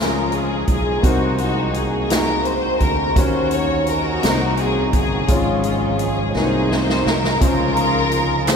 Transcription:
Already playing: C#2 C#3 F3 G#3 C#4 F4 G#4 A#4 C6
0.00 A#4
0.32 G#4, closed hi-hat
0.67 B1 G#4, kick, closed hi-hat
1.02 C2 C3 A#3 C4 D#4 F#4 C5, kick, closed hi-hat
1.38 F#4, closed hi-hat
1.74 G#4, closed hi-hat
2.09 A#3 D#4 F#4 G#4 A#4, snare, closed hi-hat
2.45 C5, closed hi-hat
2.80 D2 A#4, kick, closed hi-hat
3.15 D#2 D#3 A#3 C#4 D#4 F#4 C5, kick, closed hi-hat
3.51 C#5, closed hi-hat
3.87 D#4 F#4 A#4, closed hi-hat
4.21 C2 C3 A#3 C4 C#4 F#4 C5, snare, closed hi-hat
4.29 D#4
4.57 G#4, closed hi-hat
4.93 G1 G#4, kick, closed hi-hat
5.27 G#1 G#2 F3 G#3 C#4 F4 G#4 C#5, kick, closed hi-hat
5.63 F4, closed hi-hat
5.99 G#4, closed hi-hat
6.34 C2 C3 D#3 A#3 D#4 F#4 G#4 B4, snare
6.44 C5
6.72 C5, snare
6.89 snare
7.06 C2 A#4, snare
7.24 snare
7.40 C#2 C#3 F3 G#3 C#4 F4 G#4 A#4 C5, kick, closed hi-hat
7.44 F4
7.77 closed hi-hat
8.11 closed hi-hat
8.46 G#3 C#4 F4 G#4 C5, snare, clap, closed hi-hat

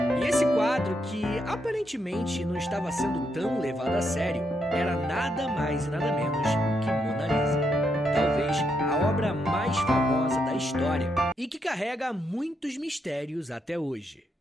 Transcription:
Already playing: B2 F4
0.10 C5
0.22 D5
0.32 C3 C4 E4 D5
0.77 G2 C5
1.23 C2
2.12 F2 F3
2.35 F3
2.55 F3 A5
2.67 G5
2.77 F3 A5
2.89 A#5
2.98 C2 C3 A5
3.21 C3
3.43 C3 C5 E5 G5
3.65 C3
3.86 F2 F3 A4 C5 F5
4.06 F3 D5
4.18 E5
4.28 F3 D5
4.51 F3
4.61 E5
4.71 F2 F3 A4 C5 F5
4.93 F3
5.03 G5
5.15 F3 C5 F5 A5
5.36 F3 G5
5.48 A5
5.58 D2 D3
5.80 D3
6.00 D3 D5 F5 A5
6.21 D3 C6
6.34 A#5
6.44 A1 A2 C#5 E5 A5
6.66 A2
6.87 A2 C#5 E5 G5
7.09 A2
7.29 D2 D3 A4 D5 F5
7.52 D3
7.62 E5
7.72 D3 D5
7.83 C5
7.94 D3 D5
8.05 E5
8.15 D2 D3 A4 D5 F5
8.38 D3
8.49 G5
8.58 D3 A5
8.69 A#5
8.79 D3 G5
8.92 A5
9.01 G1 G2
9.24 G2
9.46 G2 F5 G5 C6
9.67 G2
9.77 D6
9.87 C2 C3 E5 G5 C6
10.10 C3
10.31 C3 E5 G5 A#5
10.54 C3
10.74 F2 F3
10.97 F3
11.17 F3 F5 A5 D6

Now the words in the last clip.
E esse quadro, que aparentemente não estava sendo tão levado a sério, era nada mais e nada menos que Mona Lisa. Talvez a obra mais famosa da história e que carrega muitos mistérios até hoje.